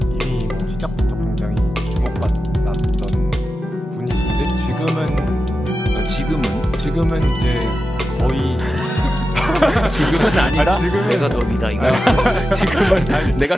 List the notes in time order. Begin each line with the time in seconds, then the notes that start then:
Already playing: B2 E3 F#3 G3 E4 F#4
0.01 D1 B3 B4, kick, closed hi-hat
0.20 finger snap, snare, closed hi-hat
0.31 A3 A4
0.40 closed hi-hat
0.50 G3 G4, cross-stick
0.60 F#3 F#4, closed hi-hat
0.80 open hi-hat
0.95 A1 B2 F#3 A3 F#4, kick, closed hi-hat
1.02 E4
1.19 E3 E4
1.28 G1
1.38 F#3 F#4, closed hi-hat
1.43 A1
1.57 A1 B3 B4, kick, closed hi-hat
1.76 finger snap, snare, closed hi-hat
1.82 closed hi-hat
1.86 A3 A4, closed hi-hat
1.91 closed hi-hat
1.96 A1, kick, closed hi-hat
2.06 G3 G4, cross-stick
2.16 E2 F#3 F#4, closed hi-hat
2.22 A1, kick, closed hi-hat
2.29 closed hi-hat
2.35 closed hi-hat
2.45 closed hi-hat
2.51 F#1 C#3 A#3 F#4, kick, closed hi-hat
2.56 F#3 F#4
2.74 E3 E4, closed hi-hat
2.79 closed hi-hat
2.84 F#1, kick, closed hi-hat
2.89 closed hi-hat
2.94 F#3 F#4, closed hi-hat
2.99 closed hi-hat
3.03 closed hi-hat
3.08 closed hi-hat
3.13 F#1 B3 B4, kick, closed hi-hat
3.33 kick, snare
3.43 A#3 A#4
3.62 G3 G4
3.72 F#3 F#4
4.07 B1 B2 F#3 F#4 B4 D5 F#5 A5 D6, kick, closed hi-hat, crash
4.14 D4
4.30 B1 E3 E4, kick, closed hi-hat
4.35 closed hi-hat
4.40 closed hi-hat
4.45 closed hi-hat
4.49 F#3 F#4, closed hi-hat
4.69 B2 B3 B4
4.88 finger snap, snare, closed hi-hat
4.99 A3 A4
5.08 B1, kick, closed hi-hat
5.18 G3 G4, cross-stick
5.27 B1 F#3 F#4
5.47 D2, closed hi-hat
5.63 B2 F#3 G3 F#4 E5 G5 E6, closed hi-hat
5.70 E4
5.86 E1 E3 E4, kick, closed hi-hat
6.05 F#3 F#4, closed hi-hat
6.25 B3 B4
6.44 E2, finger snap, snare, closed hi-hat
6.54 E1 A3 A4
6.64 E1, kick, closed hi-hat
6.74 G3 G4, cross-stick, snare
6.83 F#3 F#4, closed hi-hat
7.03 E1, kick, closed hi-hat
7.09 closed hi-hat
7.16 B2, closed hi-hat
7.22 A1 F#3 A3 E4 F#4 E5 A5 B5, kick, closed hi-hat
7.29 closed hi-hat
7.35 closed hi-hat
7.42 A1 E3 E4, kick, closed hi-hat
7.47 closed hi-hat
7.51 closed hi-hat
7.56 closed hi-hat
7.61 F#3 F#4, closed hi-hat
7.81 B3 B4
8.00 finger snap, snare, closed hi-hat
8.10 A3 A4
8.20 A1, kick, closed hi-hat
8.29 G3 G4, cross-stick
8.39 E2 F#3 F#4
8.59 B1, closed hi-hat
8.68 E2
8.75 C#3 A#3 F#4 A#4 C#5 F#5 A#5 C#6, closed hi-hat
8.79 F#3 F#4
8.98 F#1 E3 E4, kick, closed hi-hat
9.07 cross-stick
9.17 F#3 F#4, closed hi-hat
9.36 B3 B4
9.55 finger snap, snare, closed hi-hat
9.66 A#3 A#4
9.75 F#1, kick, closed hi-hat
9.80 closed hi-hat
9.85 G3 G4, cross-stick, snare, closed hi-hat
9.90 closed hi-hat
9.95 F#3 F#4, snare, closed hi-hat
10.01 G1, snare
10.08 snare
10.14 snare, closed hi-hat, open hi-hat
10.19 F#1, snare, closed hi-hat
10.24 snare, closed hi-hat
10.29 B2, closed hi-hat
10.33 B1 F#3 D4 F#4 B4 D5 A5 D6, kick, closed hi-hat
10.53 B1 E3 E4, kick, closed hi-hat
10.58 closed hi-hat
10.63 closed hi-hat
10.68 closed hi-hat
10.73 F#3 F#4, closed hi-hat
10.92 B2 B3 B4
11.11 finger snap, snare, closed hi-hat
11.22 A3 A4
11.31 B1, kick, closed hi-hat
11.41 G3 G4, cross-stick
11.51 B1 F#3 F#4
11.70 D2, closed hi-hat
11.86 B2 F#3 G3 F#4 E5 G5 E6, closed hi-hat
11.93 E4
12.09 E1 E3 E4, kick, closed hi-hat
12.29 F#3 F#4, closed hi-hat
12.49 B3 B4
12.67 E2, finger snap, snare, closed hi-hat
12.77 E1 A3 A4
12.87 E1, kick, closed hi-hat
12.97 G3 G4, cross-stick, snare
13.06 F#3 F#4, closed hi-hat
13.26 E1, kick, closed hi-hat
13.33 closed hi-hat
13.39 closed hi-hat